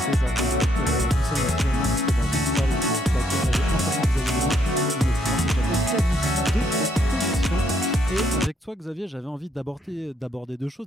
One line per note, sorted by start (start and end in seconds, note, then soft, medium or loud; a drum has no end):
0.00 0.12 E3 medium
0.00 0.12 G#3 medium
0.00 0.12 A#3 medium
0.00 0.12 C#4 medium
0.00 0.13 C#4 medium
0.00 0.12 F#4 medium
0.00 0.13 F#4 medium
0.00 1.10 E5 medium
0.00 1.10 E6 medium
0.00 closed hi-hat medium
0.00 tambourine soft
0.00 cabasa medium
0.04 0.12 A#3 medium
0.13 0.26 A3 medium
0.13 0.27 D4 medium
0.13 0.24 F#4 medium
0.13 kick loud
0.13 closed hi-hat medium
0.13 tambourine soft
0.13 cabasa medium
0.25 0.58 B1 medium
0.25 0.37 D4 medium
0.25 0.37 F#4 medium
0.25 high conga medium
0.25 cabasa soft
0.37 0.49 D3 medium
0.37 0.60 A3 medium
0.37 0.49 A3 medium
0.37 0.49 B3 medium
0.37 0.49 C#4 medium
0.37 0.61 D4 medium
0.37 0.49 F#4 medium
0.37 0.62 F#4 medium
0.37 clap medium
0.37 open hi-hat loud
0.37 tambourine medium
0.51 0.69 D3 medium
0.51 0.69 A3 medium
0.51 0.70 B3 medium
0.51 0.70 C#4 medium
0.51 0.70 F#4 loud
0.51 closed hi-hat soft
0.51 tambourine soft
0.51 cabasa medium
0.61 0.84 A3 medium
0.61 0.86 D4 loud
0.61 0.87 F#4 loud
0.61 kick loud
0.61 clap loud
0.61 closed hi-hat medium
0.61 cabasa medium
0.75 0.85 D3 medium
0.75 0.85 A3 medium
0.75 0.85 B3 medium
0.75 0.85 C#4 medium
0.75 0.85 F#4 loud
0.75 high conga loud
0.75 cabasa soft
0.85 0.97 D2 loud
0.85 0.99 D3 loud
0.85 0.99 A3 medium
0.85 0.99 B3 medium
0.85 0.99 C#4 medium
0.85 1.00 D4 medium
0.85 0.99 F#4 loud
0.85 0.97 F#4 medium
0.85 open hi-hat loud
0.85 tambourine medium
0.99 1.08 B1 medium
0.99 1.11 D4 medium
0.99 1.10 F#4 medium
0.99 closed hi-hat medium
0.99 tambourine medium
0.99 cabasa medium
1.10 1.44 A1 loud
1.10 1.33 E3 medium
1.10 1.23 E3 medium
1.10 1.24 A3 medium
1.10 1.34 A3 medium
1.10 1.24 B3 medium
1.10 1.24 C#4 medium
1.10 1.35 C#4 medium
1.10 1.24 G#4 medium
1.10 1.36 G#4 loud
1.10 8.48 E5 medium
1.10 8.48 E6 medium
1.10 kick loud
1.10 closed hi-hat medium
1.10 ride medium
1.10 tambourine soft
1.10 high conga loud
1.10 cabasa medium
1.25 cabasa soft
1.34 1.48 E3 medium
1.34 1.46 E3 medium
1.34 1.48 A3 medium
1.34 1.46 A3 medium
1.34 1.47 B3 medium
1.34 1.47 C#4 medium
1.34 1.48 C#4 medium
1.34 1.47 G#4 medium
1.34 1.46 G#4 medium
1.34 open hi-hat loud
1.34 tambourine medium
1.47 1.57 E2 loud
1.47 2.07 E3 medium
1.47 2.07 A3 medium
1.47 1.59 A3 medium
1.47 2.07 B3 medium
1.47 2.07 C#4 medium
1.47 1.59 C#4 medium
1.47 1.59 G#4 medium
1.47 2.08 G#4 medium
1.47 closed hi-hat medium
1.47 tambourine soft
1.47 high conga medium
1.47 cabasa medium
1.59 1.97 E3 medium
1.59 1.97 A3 medium
1.59 1.97 C#4 loud
1.59 1.95 G#4 loud
1.59 kick loud
1.59 clap loud
1.59 closed hi-hat medium
1.59 ride medium
1.59 cabasa medium
1.72 1.82 A2 medium
1.72 cabasa soft
1.84 1.94 A1 medium
1.84 open hi-hat medium
1.84 tambourine medium
1.84 high conga medium
1.96 2.06 A3 medium
1.96 2.08 C#4 medium
1.96 2.08 G#4 medium
1.96 closed hi-hat medium
1.96 tambourine medium
1.96 cabasa medium
2.08 2.19 D2 soft
2.08 2.21 A3 medium
2.08 2.22 C#4 loud
2.08 2.19 F#4 loud
2.08 kick loud
2.08 closed hi-hat medium
2.08 ride medium
2.08 cabasa medium
2.20 2.53 D2 medium
2.20 2.32 C#4 medium
2.20 2.32 F#4 medium
2.20 high conga medium
2.20 cabasa soft
2.32 2.44 E3 medium
2.32 2.55 A3 medium
2.32 2.44 A3 medium
2.32 2.44 C#4 medium
2.32 2.56 C#4 medium
2.32 2.44 D4 medium
2.32 2.44 F#4 medium
2.32 2.57 F#4 medium
2.32 open hi-hat loud
2.32 tambourine medium
2.32 low conga medium
2.46 2.64 E3 medium
2.46 2.64 A3 medium
2.46 2.64 C#4 medium
2.46 2.65 D4 medium
2.46 2.65 F#4 loud
2.46 closed hi-hat medium
2.46 tambourine medium
2.46 cabasa medium
2.56 2.67 D2 medium
2.56 2.79 A3 medium
2.56 2.81 C#4 loud
2.56 2.82 F#4 medium
2.56 kick loud
2.56 clap loud
2.56 closed hi-hat medium
2.56 ride medium
2.56 cabasa medium
2.70 2.80 E3 medium
2.70 2.80 A3 medium
2.70 2.80 C#4 medium
2.70 2.80 D4 medium
2.70 2.80 F#4 loud
2.70 high conga loud
2.70 low conga medium
2.70 cabasa soft
2.81 2.94 E3 loud
2.81 2.94 A3 medium
2.81 2.94 C#4 medium
2.81 2.95 C#4 medium
2.81 2.94 D4 medium
2.81 2.95 F#4 loud
2.81 2.93 F#4 medium
2.81 open hi-hat loud
2.81 tambourine medium
2.94 3.06 C#4 medium
2.94 3.06 F#4 medium
2.94 closed hi-hat medium
2.94 tambourine medium
2.94 cabasa medium
3.05 3.39 F#2 loud
3.05 3.28 E3 medium
3.05 3.18 E3 medium
3.05 3.19 G#3 medium
3.05 3.29 A#3 loud
3.05 3.19 A#3 medium
3.05 3.19 C#4 medium
3.05 3.30 C#4 medium
3.05 3.19 F#4 medium
3.05 3.31 F#4 loud
3.05 kick loud
3.05 closed hi-hat medium
3.05 ride medium
3.05 tambourine soft
3.05 high conga loud
3.05 cabasa medium
3.20 cabasa soft
3.29 3.43 E3 medium
3.29 3.41 E3 medium
3.29 3.41 G#3 medium
3.29 3.41 A#3 medium
3.29 3.43 A#3 medium
3.29 3.42 C#4 medium
3.29 3.43 C#4 medium
3.29 3.42 F#4 medium
3.29 3.41 F#4 medium
3.29 open hi-hat loud
3.29 tambourine medium
3.42 3.52 E2 loud
3.42 4.02 E3 medium
3.42 4.02 G#3 medium
3.42 4.02 A#3 medium
3.42 3.54 A#3 medium
3.42 4.02 C#4 medium
3.42 3.54 F#4 medium
3.42 4.03 F#4 medium
3.42 kick medium
3.42 closed hi-hat medium
3.42 tambourine medium
3.42 high conga medium
3.42 low conga medium
3.42 cabasa medium
3.54 3.92 E3 medium
3.54 3.92 A#3 medium
3.54 3.92 C#4 loud
3.54 3.90 F#4 loud
3.54 kick loud
3.54 clap loud
3.54 closed hi-hat medium
3.54 ride medium
3.54 cabasa medium
3.68 3.77 F#1 medium
3.68 cabasa soft
3.79 3.89 F#2 medium
3.79 open hi-hat medium
3.79 tambourine medium
3.79 high conga medium
3.91 4.02 A#3 medium
3.91 4.04 C#4 medium
3.91 4.03 F#4 medium
3.91 closed hi-hat medium
3.91 tambourine soft
3.91 cabasa medium
4.03 4.16 A3 medium
4.03 4.17 D4 medium
4.03 4.14 F#4 loud
4.03 kick loud
4.03 closed hi-hat medium
4.03 ride medium
4.03 tambourine soft
4.03 cabasa medium
4.16 4.48 B1 medium
4.16 4.28 D4 medium
4.16 4.27 F#4 medium
4.16 high conga medium
4.16 cabasa soft
4.27 4.39 D3 medium
4.27 4.50 A3 medium
4.27 4.39 A3 medium
4.27 4.39 B3 medium
4.27 4.39 C#4 medium
4.27 4.52 D4 medium
4.27 4.39 F#4 medium
4.27 4.52 F#4 medium
4.27 clap medium
4.27 open hi-hat loud
4.27 tambourine loud
4.40 4.59 D3 loud
4.40 4.59 A3 medium
4.40 4.60 B3 medium
4.40 4.60 C#4 medium
4.40 4.60 F#4 loud
4.40 closed hi-hat medium
4.40 tambourine medium
4.40 cabasa medium
4.51 4.62 B1 medium
4.51 4.74 A3 medium
4.51 4.76 D4 loud
4.51 4.77 F#4 loud
4.51 kick loud
4.51 clap loud
4.51 closed hi-hat medium
4.51 ride medium
4.51 cabasa medium
4.65 4.75 D3 medium
4.65 4.75 A3 medium
4.65 4.75 B3 medium
4.65 4.75 C#4 medium
4.65 4.75 F#4 loud
4.65 high conga medium
4.65 cabasa soft
4.76 4.89 D3 loud
4.76 4.89 A3 medium
4.76 4.89 B3 medium
4.76 4.89 C#4 medium
4.76 4.90 D4 medium
4.76 4.89 F#4 loud
4.76 4.88 F#4 medium
4.76 open hi-hat medium
4.76 tambourine medium
4.89 5.02 D4 medium
4.89 5.01 F#4 medium
4.89 closed hi-hat medium
4.89 tambourine medium
4.89 cabasa medium
5.00 5.34 A1 loud
5.00 5.23 E3 medium
5.00 5.13 E3 medium
5.00 5.14 A3 medium
5.00 5.25 A3 medium
5.00 5.14 B3 medium
5.00 5.14 C#4 medium
5.00 5.26 C#4 loud
5.00 5.14 G#4 medium
5.00 5.26 G#4 loud
5.00 kick loud
5.00 closed hi-hat medium
5.00 ride medium
5.00 tambourine soft
5.00 high conga loud
5.00 cabasa medium
5.15 cabasa soft
5.24 5.38 E3 medium
5.24 5.36 E3 medium
5.24 5.36 A3 medium
5.24 5.39 A3 medium
5.24 5.36 B3 medium
5.24 5.37 C#4 medium
5.24 5.38 C#4 medium
5.24 5.37 G#4 medium
5.24 5.36 G#4 medium
5.24 open hi-hat loud
5.24 tambourine loud
5.37 5.47 E2 loud
5.37 5.97 E3 medium
5.37 5.97 A3 medium
5.37 5.49 A3 medium
5.37 5.97 B3 medium
5.37 5.97 C#4 medium
5.37 5.49 G#4 medium
5.37 5.98 G#4 medium
5.37 closed hi-hat medium
5.37 tambourine medium
5.37 high conga medium
5.37 cabasa medium
5.49 5.87 E3 medium
5.49 5.87 A3 medium
5.49 5.87 C#4 medium
5.49 5.85 G#4 medium
5.49 kick loud
5.49 clap loud
5.49 closed hi-hat medium
5.49 ride medium
5.49 cabasa medium
5.63 5.72 A2 medium
5.63 cabasa soft
5.74 5.84 A1 medium
5.74 open hi-hat medium
5.74 tambourine medium
5.74 high conga medium
5.86 5.97 A3 soft
5.86 5.98 C#4 medium
5.86 5.98 G#4 medium
5.86 closed hi-hat medium
5.86 tambourine medium
5.86 cabasa medium
5.98 6.09 D2 soft
5.98 6.11 A3 medium
5.98 6.12 C#4 medium
5.98 6.09 F#4 loud
5.98 kick loud
5.98 closed hi-hat medium
5.98 ride medium
5.98 tambourine soft
5.98 cabasa medium
6.11 6.44 D2 medium
6.11 6.23 C#4 medium
6.11 6.23 F#4 medium
6.11 high conga medium
6.11 cabasa soft
6.22 6.34 E3 medium
6.22 6.45 A3 medium
6.22 6.34 A3 medium
6.22 6.34 C#4 medium
6.22 6.47 C#4 medium
6.22 6.34 D4 medium
6.22 6.34 F#4 medium
6.22 6.48 F#4 medium
6.22 open hi-hat loud
6.22 tambourine loud
6.22 low conga medium
6.35 6.54 E3 loud
6.35 6.55 A3 medium
6.35 6.55 C#4 medium
6.35 6.55 D4 medium
6.35 6.55 F#4 loud
6.35 closed hi-hat medium
6.35 tambourine medium
6.35 cabasa medium
6.47 6.58 D2 medium
6.47 6.70 A3 medium
6.47 6.71 C#4 loud
6.47 6.73 F#4 loud
6.47 kick loud
6.47 clap loud
6.47 closed hi-hat medium
6.47 ride medium
6.47 cabasa medium
6.60 6.70 E3 medium
6.60 6.70 A3 medium
6.60 6.70 C#4 medium
6.60 6.70 D4 medium
6.60 6.70 F#4 loud
6.60 high conga loud
6.60 low conga loud
6.60 cabasa soft
6.71 6.84 E3 loud
6.71 6.84 A3 medium
6.71 6.85 C#4 medium
6.71 6.85 D4 medium
6.71 6.85 F#4 loud
6.71 6.83 F#4 medium
6.71 open hi-hat medium
6.71 tambourine loud
6.84 6.96 C#4 medium
6.84 6.96 F#4 medium
6.84 closed hi-hat medium
6.84 tambourine medium
6.84 cabasa medium
6.95 7.29 F#2 loud
6.95 7.18 E3 medium
6.95 7.09 E3 medium
6.95 7.09 G#3 medium
6.95 7.20 A#3 loud
6.95 7.09 A#3 medium
6.95 7.09 C#4 medium
6.95 7.21 C#4 loud
6.95 7.09 F#4 medium
6.95 7.21 F#4 loud
6.95 kick loud
6.95 closed hi-hat medium
6.95 ride medium
6.95 tambourine soft
6.95 high conga medium
6.95 cabasa medium
7.10 cabasa soft
7.20 7.33 E3 medium
7.20 7.32 E3 medium
7.20 7.32 G#3 medium
7.20 7.34 A#3 medium
7.20 7.32 A#3 medium
7.20 7.32 C#4 medium
7.20 7.33 C#4 medium
7.20 7.32 F#4 medium
7.20 7.31 F#4 medium
7.20 open hi-hat loud
7.20 tambourine loud
7.33 7.43 E2 loud
7.33 7.92 E3 medium
7.33 7.92 G#3 medium
7.33 7.93 A#3 medium
7.33 7.44 A#3 medium
7.33 7.93 C#4 medium
7.33 7.45 C#4 medium
7.33 7.45 F#4 medium
7.33 7.93 F#4 medium
7.33 kick medium
7.33 closed hi-hat medium
7.33 tambourine medium
7.33 high conga medium
7.33 low conga medium
7.33 cabasa medium
7.44 7.82 E3 medium
7.44 7.83 A#3 medium
7.44 7.82 C#4 medium
7.44 7.80 F#4 loud
7.44 kick loud
7.44 clap loud
7.44 closed hi-hat medium
7.44 ride medium
7.44 tambourine soft
7.44 cabasa medium
7.58 7.67 F#1 medium
7.58 cabasa soft
7.69 7.80 F#2 medium
7.69 open hi-hat medium
7.69 tambourine medium
7.69 high conga medium
7.81 7.93 A#3 medium
7.81 7.94 C#4 medium
7.81 7.93 F#4 medium
7.81 closed hi-hat medium
7.81 tambourine medium
7.81 cabasa medium
7.93 8.06 A3 medium
7.93 8.07 D4 loud
7.93 8.05 F#4 loud
7.93 kick loud
7.93 closed hi-hat medium
7.93 ride medium
7.93 cabasa medium
8.06 8.39 B1 medium
8.06 8.18 D4 soft
8.06 8.18 F#4 medium
8.06 high conga medium
8.06 cabasa soft
8.17 8.29 D3 medium
8.17 8.41 A3 medium
8.17 8.29 A3 medium
8.17 8.29 B3 medium
8.17 8.29 C#4 medium
8.17 8.42 D4 medium
8.17 8.29 F#4 medium
8.17 8.43 F#4 medium
8.17 clap medium
8.17 open hi-hat loud
8.17 tambourine loud
8.31 8.48 D3 medium
8.31 8.48 A3 medium
8.31 8.48 B3 medium
8.31 8.48 C#4 medium
8.31 8.48 F#4 loud
8.31 closed hi-hat medium
8.31 tambourine medium
8.31 cabasa medium
8.42 8.48 B1 medium
8.42 8.48 A3 medium
8.42 8.48 F#4 loud
8.42 kick loud
8.42 snare medium
8.42 clap loud
8.42 closed hi-hat medium
8.42 ride medium
8.42 cabasa medium